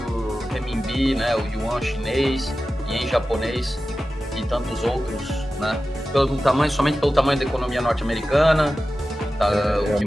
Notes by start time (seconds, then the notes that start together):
Already playing: A3 C#4 F#4
0.08 F#3 A4 C#5, kick, closed hi-hat, tambourine
0.19 F#4, closed hi-hat, tambourine
0.29 F#1 F#4, open hi-hat
0.40 F#1 A3 F#4, closed hi-hat, tambourine
0.51 C#4 A4 C#5, kick, clap, closed hi-hat, tambourine, percussion blips
0.62 F#4, closed hi-hat, tambourine
0.73 F#1 A3 F#4, open hi-hat, percussion blips
0.84 F#1 F#4 C#5 E5, closed hi-hat, tambourine
0.95 C#4, kick, closed hi-hat, tambourine
1.06 open hi-hat, tambourine, percussion blips
1.16 E1 A3, open hi-hat
1.27 F#1, closed hi-hat, tambourine
1.38 F#3, kick, clap, closed hi-hat, tambourine
1.49 closed hi-hat, tambourine
1.60 F#1 A3, open hi-hat
1.71 E1 C#4, closed hi-hat, tambourine
1.81 D3 F#3 A3 D4 A4 D5 F#5, kick, closed hi-hat, tambourine
1.92 A4, closed hi-hat, tambourine
2.03 D2 A4, open hi-hat
2.14 D2 A3 A4, closed hi-hat, tambourine
2.25 A3 D4 A4 D5 F#5, kick, clap, closed hi-hat, tambourine
2.36 F#4 A4, closed hi-hat, tambourine
2.47 D2 A3 A4, open hi-hat
2.58 D2 F#4 C#5 E5, closed hi-hat, tambourine
2.69 D4, kick, closed hi-hat, tambourine
2.79 closed hi-hat, tambourine, percussion blips
2.90 D2 A3 B3 B4, open hi-hat
3.01 D2, closed hi-hat, tambourine
3.12 F#3, kick, clap, closed hi-hat, tambourine
3.23 closed hi-hat, tambourine
3.34 D2 A3 A4, open hi-hat
3.45 A1 D4, closed hi-hat, tambourine, percussion blips
3.56 E3 A3 C#4 E4 C#5 E5, kick, closed hi-hat, tambourine
3.66 A4, closed hi-hat, tambourine
3.77 A1 A4, open hi-hat
3.88 A1 A3 A4, closed hi-hat, tambourine
3.99 C#4 C#5 E5, kick, clap, closed hi-hat, tambourine, percussion blips
4.10 E4 A4, closed hi-hat, tambourine
4.21 A1 A3 A4, open hi-hat
4.32 A1 E4 A4 C#5, closed hi-hat, tambourine
4.43 C#4, kick, closed hi-hat, tambourine
4.53 open hi-hat, tambourine, percussion blips
4.64 A1 A3, open hi-hat
4.75 A1, closed hi-hat, tambourine
4.86 E3, kick, clap, closed hi-hat, tambourine
4.97 closed hi-hat, tambourine
5.08 A1 A3, open hi-hat
5.19 E1 C#4, closed hi-hat, tambourine
5.29 F#3 C#4 F#4 A4 C#5 F#5, kick, closed hi-hat, tambourine
5.40 F#4, closed hi-hat, tambourine
5.51 F#1 F#4, open hi-hat
5.62 F#1 A3 F#4, closed hi-hat, tambourine
5.73 C#4 A4 C#5 F#5, kick, clap, closed hi-hat
5.84 F#4, closed hi-hat, tambourine
5.95 F#1 A3 F#4, open hi-hat
6.06 F#1 F#4 C#5 E5, closed hi-hat, tambourine
6.16 C#4, kick, closed hi-hat, tambourine
6.27 closed hi-hat, tambourine, percussion blips
6.38 F#1 A3 E4 E5, open hi-hat
6.49 F#1, closed hi-hat, tambourine
6.60 F#3, kick, clap, closed hi-hat, tambourine
6.71 closed hi-hat, tambourine
6.82 F#1 A3 F#4 F#5, open hi-hat
6.93 E1 C#4, closed hi-hat, tambourine, percussion blips
7.03 F#3 A4 F#5, kick, closed hi-hat, tambourine
7.14 F#4, closed hi-hat, tambourine
7.25 F#1 F#4, open hi-hat
7.36 F#1 A3 F#4, closed hi-hat, tambourine
7.47 C#4 F#5 A5, kick, clap, closed hi-hat, tambourine, percussion blips
7.58 F#4, closed hi-hat, tambourine
7.69 F#1 A3 F#4, open hi-hat
7.79 F#1 F#4 G#5 B5, closed hi-hat, tambourine
7.90 C#4, kick, closed hi-hat, tambourine
8.01 open hi-hat, tambourine, percussion blips
8.12 F#1 C4, open hi-hat
8.23 F#1, closed hi-hat, tambourine, percussion blips
8.34 F#4, kick, clap, closed hi-hat, tambourine
8.45 F#3, closed hi-hat, tambourine
8.56 F#1 C#4, open hi-hat
8.66 E1 A3, closed hi-hat, tambourine
8.77 D3 F#3 A3 D4 A4 D5 F#5, kick, closed hi-hat, tambourine
8.88 A4, closed hi-hat, tambourine
8.99 D2 A4, open hi-hat, ride
9.10 D2 A3 A4, closed hi-hat, tambourine
9.21 A3 D4 A4 D5 F#5, kick, clap, closed hi-hat, tambourine
9.32 F#4 A4, closed hi-hat, tambourine
9.43 D2 D4 A4, open hi-hat, ride
9.53 D2 F#4 C#5 E5, closed hi-hat, tambourine
9.64 D4, kick, closed hi-hat, tambourine
9.75 closed hi-hat, tambourine, percussion blips
9.86 D2 A3 B3 B4, open hi-hat, ride
9.97 D2, closed hi-hat, tambourine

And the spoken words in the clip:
o renminbi, né, o yuan chinês e em japonês e tantos outros, né? Pelo tamanho, somente pelo tamanho da economia norte-americana, Tá, é, é uma